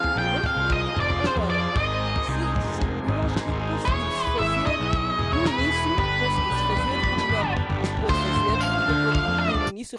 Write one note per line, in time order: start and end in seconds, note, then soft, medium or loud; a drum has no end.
0.00 0.15 F3 medium
0.00 0.16 C4 medium
0.00 0.16 F4 medium
0.00 0.19 G#4 medium
0.00 1.73 G#4 medium
0.00 0.18 F5 medium
0.00 1.73 F5 medium
0.00 3.83 C6 medium
0.04 floor tom medium
0.16 0.36 A#1 medium
0.16 1.20 F3 medium
0.16 0.96 C4 medium
0.16 0.95 F4 medium
0.16 0.94 G#4 medium
0.16 0.42 G5 loud
0.44 0.72 F5 medium
0.44 floor tom medium
0.44 mid tom medium
0.56 0.86 C2 medium
0.70 0.98 D#5 medium
0.70 kick loud
0.70 floor tom medium
0.94 1.26 F1 medium
0.94 1.22 C4 medium
0.94 1.22 F4 medium
0.94 1.24 G#4 medium
0.94 mid tom medium
1.00 1.25 D5 medium
1.10 floor tom medium
1.21 1.73 F3 medium
1.21 1.50 C4 medium
1.21 1.49 F4 loud
1.21 1.48 G#4 medium
1.21 snare medium
1.27 1.33 C5 medium
1.36 1.66 F2 medium
1.36 floor tom medium
1.48 1.74 C4 medium
1.48 1.74 F4 medium
1.48 1.76 G#4 medium
1.48 1.74 D5 medium
1.74 2.16 G#1 loud
1.74 2.26 G#3 medium
1.74 2.27 C4 medium
1.74 2.27 D#4 medium
1.74 2.29 G#4 loud
1.74 3.85 A#4 medium
1.74 2.25 D#5 medium
1.74 3.85 G#5 medium
1.74 kick loud
1.74 floor tom medium
2.16 floor tom medium
2.26 2.68 C2 medium
2.26 3.31 G#3 medium
2.26 3.08 C4 medium
2.26 3.07 D#4 medium
2.26 3.05 G#4 medium
2.56 floor tom medium
2.56 mid tom medium
2.68 2.98 F1 medium
2.81 kick loud
2.81 floor tom medium
3.06 3.37 G#1 medium
3.06 3.32 C4 soft
3.06 3.33 D#4 medium
3.06 3.34 G#4 medium
3.06 mid tom medium
3.23 floor tom medium
3.32 3.84 G#3 medium
3.32 3.61 C4 medium
3.32 3.60 D#4 medium
3.32 3.58 G#4 loud
3.36 snare medium
3.47 3.77 G#1 medium
3.47 floor tom medium
3.59 3.86 C4 medium
3.59 3.86 D#4 medium
3.59 3.85 G#4 medium
3.85 4.07 E1 loud
3.85 4.37 E3 medium
3.85 4.40 B3 medium
3.85 5.96 E4 medium
3.85 4.39 E4 medium
3.85 5.95 G#4 medium
3.85 4.40 G#4 medium
3.85 4.35 C#5 medium
3.85 5.96 C#6 medium
3.85 kick loud
3.85 floor tom medium
4.27 floor tom medium
4.39 4.60 G#1 medium
4.39 5.43 E3 medium
4.39 5.20 B3 medium
4.39 5.19 E4 medium
4.39 5.17 G#4 medium
4.39 4.66 E5 loud
4.66 5.33 D#5 loud
4.66 floor tom medium
4.66 mid tom medium
4.80 5.10 B1 medium
4.93 kick loud
4.93 floor tom medium
5.18 5.49 E1 medium
5.18 5.44 B3 medium
5.18 5.45 E4 medium
5.18 5.46 G#4 medium
5.18 mid tom medium
5.32 5.45 C#5 medium
5.32 floor tom medium
5.44 5.96 E3 medium
5.44 5.71 B3 medium
5.44 5.70 E4 medium
5.44 5.69 G#4 medium
5.44 5.98 B4 medium
5.44 snare medium
5.58 5.88 E1 medium
5.58 floor tom medium
5.70 5.97 B3 medium
5.70 5.96 E4 medium
5.70 5.95 G#4 medium
5.97 6.38 G1 loud
5.97 6.49 G3 medium
5.97 6.50 B3 medium
5.97 6.51 D4 medium
5.97 8.07 G4 medium
5.97 6.52 G4 medium
5.97 7.53 B4 medium
5.97 8.07 D5 medium
5.97 8.07 B5 medium
5.97 kick medium
5.97 floor tom medium
6.38 floor tom medium
6.50 6.90 B1 medium
6.50 7.54 G3 medium
6.50 7.31 B3 medium
6.50 7.29 D4 medium
6.50 7.27 G4 medium
6.77 floor tom medium
6.90 7.20 F1 medium
7.03 kick loud
7.03 high tom medium
7.17 snare soft
7.29 7.60 G1 medium
7.29 7.55 B3 medium
7.29 7.56 D4 medium
7.29 7.57 G4 medium
7.29 mid tom medium
7.43 mid tom medium
7.55 8.07 G3 medium
7.55 7.83 B3 medium
7.55 7.82 D4 medium
7.55 7.80 G4 loud
7.55 mid tom medium
7.69 7.99 G1 medium
7.69 mid tom medium
7.81 8.08 B3 medium
7.81 8.08 D4 medium
7.81 8.07 G4 medium
7.81 snare medium
7.97 floor tom medium
8.08 8.39 D2 medium
8.08 8.86 D3 medium
8.08 8.89 F3 medium
8.08 8.86 A3 loud
8.08 9.72 D4 medium
8.08 8.86 D4 medium
8.08 9.72 C5 medium
8.08 8.64 C5 medium
8.08 9.72 F5 medium
8.08 kick loud
8.08 floor tom medium
8.08 crash medium
8.36 mid tom medium
8.48 8.78 A1 medium
8.48 floor tom medium
8.61 9.11 F5 loud
8.61 tambourine medium
8.87 9.18 D3 medium
8.87 9.72 D3 medium
8.87 9.72 F3 medium
8.87 9.72 A3 medium
8.87 9.72 D4 medium
8.87 floor tom medium
9.12 9.39 F5 loud
9.12 kick loud
9.12 floor tom medium
9.27 9.48 F2 medium
9.39 9.72 D5 medium
9.55 floor tom medium
9.67 9.72 A1 loud
9.67 tambourine loud